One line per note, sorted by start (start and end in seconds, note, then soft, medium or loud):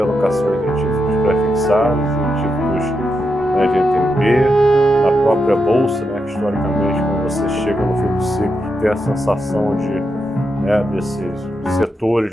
0.00 0.62 C#2 medium
0.00 0.68 C#3 soft
0.00 0.19 A3 soft
0.00 0.65 B4 medium
0.08 0.39 E4 soft
0.28 0.58 G4 soft
0.47 0.66 A4 soft
0.64 1.80 D2 medium
0.64 1.83 A4 medium
0.88 1.17 A2 soft
1.07 1.37 A3 soft
1.27 1.57 F#4 soft
1.46 1.76 A3 soft
1.64 1.83 F#4 medium
1.82 4.13 D2 medium
1.82 2.61 D4 medium
2.03 2.34 D3 soft
2.23 2.54 B3 medium
2.42 2.73 F#4 soft
2.60 2.92 B3 medium
2.60 2.98 E4 medium
2.80 3.11 F#4 soft
2.99 3.31 B3 medium
2.99 4.13 F#4 loud
3.19 3.50 D3 soft
3.39 3.70 F#4 soft
3.59 3.89 B3 medium
3.78 4.08 F#4 medium
3.97 4.16 D3 medium
4.15 6.50 C#2 medium
4.15 5.34 G#4 loud
4.35 4.67 G#2 soft
4.55 4.86 G#3 medium
4.74 5.06 C#4 soft
4.94 5.26 F4 medium
5.15 5.46 C#4 soft
5.32 5.66 G#3 medium
5.32 6.26 F4 medium
5.53 5.85 G#2 soft
5.73 6.05 C#4 soft
5.94 6.26 F4 medium
6.14 6.46 C#4 medium
6.35 6.55 G#2 medium
6.53 7.73 D2 medium
6.53 7.37 D4 medium
6.75 7.07 A2 soft
6.96 7.28 F#3 soft
7.16 7.48 A3 soft
7.35 7.69 D4 soft
7.35 7.78 E4 medium
7.57 7.77 A3 soft
7.77 9.01 B1 medium
7.77 8.61 F#4 medium
7.98 8.31 F#2 soft
8.20 8.53 F#3 soft
8.41 8.75 A3 soft
8.62 9.07 D4 medium
8.62 8.97 D4 soft
8.85 9.06 A3 soft
9.05 10.32 C#2 soft
9.05 11.21 C#4 medium
9.28 9.63 C#3 soft
9.49 9.84 F#3 soft
9.72 10.06 A3 soft
9.94 10.27 C#4 soft
10.15 10.35 A3 soft
10.36 11.60 C#2 medium
10.57 10.91 G#2 soft
10.76 11.11 F3 soft
10.99 11.33 G#3 soft
11.21 11.55 C#4 soft
11.43 11.64 G#3 soft
11.64 11.83 F#2 medium
11.64 11.83 C#4 loud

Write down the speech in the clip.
alocações em títulos pré-fixados, em títulos né, de NTNB, na própria bolsa, né, que historicamente, quando você chega no fim do ciclo, tem a sensação de né, desses setores